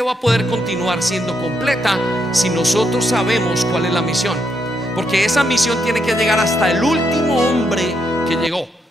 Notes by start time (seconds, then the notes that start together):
0.26 B1 B2 D#3 F#3 B3 D#4 B4
1.08 D#5
1.94 B4
2.35 B4
2.57 F#4
2.77 F#4
4.43 B4
4.83 D#5
5.05 C#5
5.24 E2 B2 E3 G#3 B3 E4 B4
6.10 E5
6.95 E5
7.36 C#5
7.56 B4
7.78 B4